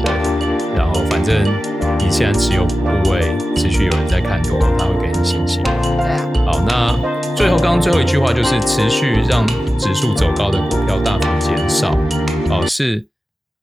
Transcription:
Already playing: D#3 A#3 D4 F4 G4 A#4 A5
0.04 D#2 A#3 D4 F4 D5, finger snap
0.09 G4
0.24 closed hi-hat, cabasa
0.41 D5, cabasa, claves
0.60 closed hi-hat, cabasa
0.76 D#2, kick
0.94 A#4, closed hi-hat, cabasa, claves
1.11 G4, finger snap, cabasa
1.30 D#2, cabasa
1.45 D5, claves
1.64 closed hi-hat, cabasa
1.80 D#2 A#3 D4 F4 D5, cabasa
1.85 G4
2.00 closed hi-hat, cabasa, claves
2.34 A#1 A#4, closed hi-hat, cabasa
2.50 G4, cabasa, claves
2.69 closed hi-hat, cabasa
2.85 D#2 A#3 D4 F4 D5
2.89 A#4
3.04 kick, closed hi-hat, cabasa, claves
3.20 D5, cabasa
3.40 closed hi-hat, cabasa
3.56 D#2, claves
3.74 A#4, kick, closed hi-hat, cabasa
3.90 G4, finger snap, cabasa
4.09 A#1, kick, cabasa, claves
4.25 D5
4.44 closed hi-hat, cabasa
4.53 C5
4.59 A#1 D3 C4 D4 F4 A#4 C5, kick, cabasa
4.79 closed hi-hat, cabasa, claves
4.95 A4
5.13 F2 A#4, closed hi-hat, cabasa
5.30 cabasa, claves
5.49 closed hi-hat, cabasa
5.64 A#1 D3 C4 F4 C5, finger snap
5.83 closed hi-hat, cabasa, claves
5.99 C5 F5, cabasa
6.18 closed hi-hat, cabasa
6.35 A#1 A4, kick, claves
6.53 A#4, closed hi-hat, cabasa
6.70 finger snap, cabasa
6.88 A#1, cabasa, claves
7.03 C5 D#5
7.23 closed hi-hat, cabasa
7.37 A#1 C4 D4 C5 D5, cabasa, claves
7.42 F4
7.58 closed hi-hat, cabasa
7.74 A4
7.92 F2 A#4, closed hi-hat, cabasa, claves
8.07 C5, cabasa
8.27 closed hi-hat, cabasa
8.43 A#1 C4 D4 G4 C5, claves
8.62 closed hi-hat, cabasa
8.78 A#4 C5, cabasa
8.97 closed hi-hat, cabasa, claves
9.13 A#1 A4
9.31 A#4, kick, closed hi-hat, cabasa
9.48 finger snap, cabasa, claves
9.67 A#1, kick, cabasa
9.82 C5
10.02 closed hi-hat, cabasa, claves
10.16 D#2 D#3 A#3 D4 F4 G4 D5, kick, cabasa
10.20 F4 G4
10.36 closed hi-hat, cabasa
10.53 G4, claves
10.71 A#1 A#4, closed hi-hat, cabasa
10.89 cabasa
11.06 closed hi-hat, cabasa, claves
11.20 D#2 A#3 D4 F4 D5, finger snap
11.25 G4
11.41 closed hi-hat, cabasa
11.57 D5, cabasa, claves
11.76 closed hi-hat, cabasa
11.92 D#2 G4, kick
12.10 A#4, closed hi-hat, cabasa, claves
12.28 finger snap, cabasa
12.45 D#2, cabasa
12.62 D5, claves

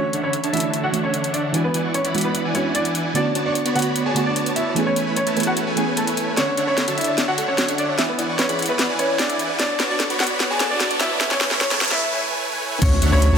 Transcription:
Already playing: E3 A3 C#4 D4 F#4 C#5
0.13 D3 D4 C#5 E5 F#5, closed hi-hat
0.23 D3 C#4 D4 C#5 E5 B5
0.33 closed hi-hat
0.44 D3 D4 C#5 E5 A5, closed hi-hat
0.52 E3 A3 C#4 D4 E4 F#4 E5, closed hi-hat
0.57 closed hi-hat
0.60 closed hi-hat
0.74 closed hi-hat
0.83 D3 D4 F#4 C#5 E5 F#5
0.92 E3 A3 D4 C#5, closed hi-hat
0.96 F#4
1.04 C#4 C#5
1.14 closed hi-hat
1.24 closed hi-hat
1.33 D4 D5, closed hi-hat
1.52 E3 G#3 B3 D4 E4 F#4 D5 F#5 G#5, closed hi-hat
1.64 B3 B4
1.74 E3 E4 D5 F#5 G#5, closed hi-hat
1.85 E3 E4 D5 F#5 C#6
1.94 C#4 C#5, closed hi-hat
2.05 E3 E4 D5 F#5 B5, closed hi-hat
2.13 E3 G#3 B3 D4 F#4, closed hi-hat
2.18 closed hi-hat
2.21 B3 B4, closed hi-hat
2.35 closed hi-hat
2.45 E3 E4 D5 F#5 G#5
2.53 E3 G#3 B3 C#4 D4 C#5, closed hi-hat
2.57 F#4
2.75 D4 D5, closed hi-hat
2.85 closed hi-hat
2.95 closed hi-hat
3.13 D3 A3 B3 C#4 D4 F#4 C#5 D5 A5, closed hi-hat
3.17 F#4
3.35 B3 F#4 C#5 D5 A5, closed hi-hat
3.45 B3 D4 F#4 C#5 D5 C#6
3.55 closed hi-hat
3.66 B3 F#4 C#5 D5 B5, closed hi-hat
3.74 D3 A3 B3 C#4 F#4 F#5, closed hi-hat
3.79 closed hi-hat
3.82 closed hi-hat
3.96 closed hi-hat
4.06 B3 F#4 G#4 C#5 D5 G#5 A5
4.13 D3 A3 B3 F#4, closed hi-hat
4.26 D4 D5
4.36 closed hi-hat
4.46 closed hi-hat
4.56 E4 E5, closed hi-hat
4.74 E3 A3 B3 C#4 E4 G#4 B4 C#5 G#5, closed hi-hat
4.86 C#4 C#5
4.96 A3 E4 B4 C#5 G#5, closed hi-hat
5.07 A3 E4 B4 C#5 B5
5.17 C#4 C#5, closed hi-hat
5.27 A3 E4 B4 C#5 A5, closed hi-hat
5.36 E3 A3 B3 C#4 G#4, closed hi-hat
5.40 closed hi-hat
5.43 F#4 F#5, closed hi-hat
5.57 closed hi-hat
5.67 A3 E4 B4 C#5 G#5
5.75 E3 A3 B3 C#4 G#4 G#5, closed hi-hat
5.79 G#4
5.97 A4 A5, closed hi-hat
6.07 A3 E4 B4 C#5 G#5, closed hi-hat
6.17 closed hi-hat
6.37 D3 C#4 D4 C#5 D5 E5 F#5, snare, closed hi-hat, riser
6.57 D3 D4 C#5 E5 F#5, closed hi-hat
6.67 D3 C#4 D4 C#5 E5 B5
6.78 A4, snare, closed hi-hat
6.88 D3 D4 F#4 C#5 E5 A5, closed hi-hat
6.97 E4 E5, closed hi-hat
7.01 closed hi-hat
7.04 D5, closed hi-hat
7.18 C#5, snare, closed hi-hat
7.28 D3 D4 F#4 C#5 E5 F#5
7.38 A4, closed hi-hat
7.48 C#4 C#5
7.58 F#4, snare, closed hi-hat
7.68 D5, closed hi-hat
7.78 D4 D5, closed hi-hat
7.88 C#5
7.98 E3 E4 D5 E5 F#5 G#5, snare, closed hi-hat
8.09 B3 B4
8.18 E3 E4 D5 F#5 G#5, closed hi-hat
8.29 E3 E4 D5 F#5 C#6
8.38 C#4 B4 C#5, snare, closed hi-hat
8.49 E3 E4 G#4 D5 F#5 B5, closed hi-hat
8.59 closed hi-hat
8.62 closed hi-hat
8.66 B3 B4 E5, closed hi-hat
8.79 D5, snare, closed hi-hat
8.89 E3 E4 D5 F#5 G#5
8.99 C#4 B4 C#5, closed hi-hat
9.19 D4 G#4 D5, snare, closed hi-hat
9.29 E5, closed hi-hat
9.39 closed hi-hat
9.49 D5
9.59 B3 D4 F#4 C#5 D5 A5, snare, closed hi-hat
9.80 B3 F#4 B4 C#5 D5 A5, snare, closed hi-hat
9.90 B3 D4 F#4 C#5 D5 C#6
10.00 A4, snare, closed hi-hat
10.10 B3 F#4 C#5 D5 B5, closed hi-hat
10.20 F#4 F#5, snare, closed hi-hat
10.23 closed hi-hat
10.27 D5, closed hi-hat
10.40 B4, snare, closed hi-hat
10.50 B3 F#4 G#4 C#5 D5 G#5 A5
10.60 A4, snare, closed hi-hat
10.70 D4 D5
10.80 F#4, snare, closed hi-hat
10.91 D5, closed hi-hat
11.00 E4 E5, snare, closed hi-hat
11.11 B4
11.21 A3 E4 B4 C#5 E5 G#5, snare, closed hi-hat
11.31 C#4 C#5, snare
11.41 A3 E4 B4 C#5 G#5, snare, closed hi-hat
11.51 A3 E4 B4 C#5 B5, snare
11.61 C#4 A4 C#5, snare, closed hi-hat
11.71 A3 E4 G#4 B4 C#5 A5, snare, closed hi-hat
11.81 snare, closed hi-hat
11.84 closed hi-hat
11.88 E4 E5, snare, closed hi-hat
12.11 A3 E4 B4 C#5 G#5
12.52 A3 E4 B4 C#5 G#5
12.82 D2 D3 C#4 D4 C#5 E5 F#5, kick, closed hi-hat, crash, impact
13.02 D2 D3 D4 C#5 E5 F#5, closed hi-hat
13.12 D2 D3 C#4 D4 C#5 E5 B5
13.22 closed hi-hat
13.32 D2 D3 D4 C#5 E5 A5

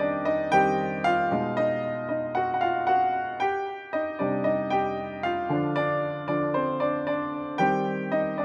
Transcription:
Already playing: D#3 G3 C4 D#4 G4 D#5 G5
0.00 D4 D5
0.25 D#4 D#5
0.52 D#3 G3 C4 G4 G5
1.04 F4 F5
1.31 B2 G#3 D#4
1.57 D#4 D#5
2.09 D#4 D#5
2.35 F#4 F#5
2.54 F#5
2.61 F4 F5
2.87 F#4 F#5
3.40 G4 G5
3.93 D#4 D#5
4.19 C3 G3 D4 D#4 D5
4.44 D#4 D#5
4.70 G4 G5
5.23 F4 F5
5.49 D3 F3 D4
5.76 D4 D5
6.28 D3 F3 D4 D5
6.54 C4 C5
6.80 D4 D5
7.07 D4 D5
7.58 D#3 G3 C4 G4 G5
8.12 D#4 D#5
8.38 D4 D5

